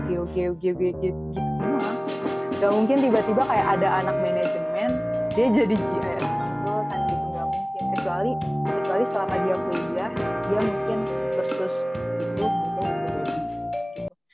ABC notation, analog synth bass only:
X:1
M:4/4
L:1/16
Q:"Swing 16ths" 1/4=68
K:Eb
V:1 name="Analog synth bass" clef=bass
E,,2 C,, C,, E,,2 D,, z3 G,,, G,,, z2 B,,,2 | _D,,3 B,,, z2 B,,,4 A,,,2 B,,,2 z =D,, | E,,2 C,, C,, E,,2 D,, z3 G,,, G,,,3 B,,,2 | _D,,3 B,,, z2 B,,,4 A,,,2 B,,,2 z B,,, |]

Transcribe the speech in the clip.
geo geo geo, geo, geo gitu semua. Gak mungkin tiba-tiba kayak ada anak manajemen dia jadi GIS konsultan gitu. Nggak mungkin. Kecuali kecuali selama dia kuliah dia mungkin kursus gitu mungkin bisa jadi gitu.